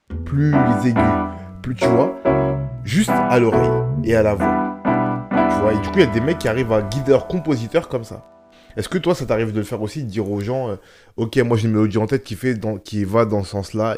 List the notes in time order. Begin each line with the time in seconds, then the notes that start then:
0.10 E2
0.53 G3 B3 D4 E4
0.96 E2 G3 B3 D4 E4
1.39 F#2
1.81 F#3 A#3 C#4 E4
2.25 C#2 F#3 A#3 C#4 E4
2.67 B1
3.08 E3 G3 B3 E4
3.52 B1 F#3 A3 B3 E4
3.95 E2
4.40 G3 B3 D4 E4
4.85 B1 G3 B3 D4 E4
5.31 E2 G3 B3 D4
5.37 E4